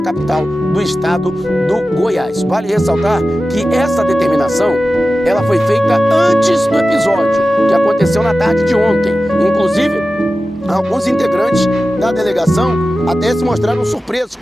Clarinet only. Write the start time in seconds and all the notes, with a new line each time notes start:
Already playing: E4
0.14 F#4
1.44 B4
1.88 A4
2.73 G#4
3.40 B4
3.60 C#5
4.49 B4
5.36 C#5
6.71 E5
7.15 C#5
8.00 B4
9.29 C#5
9.73 D5
10.62 C#5
11.98 B4
12.46 F#4
12.96 G#4
13.49 G#4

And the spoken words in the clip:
capital do estado do Goiás. Vale ressaltar que essa determinação ela foi feita antes do episódio que aconteceu na tarde de ontem. Inclusive, alguns integrantes da delegação até se mostraram surpresos,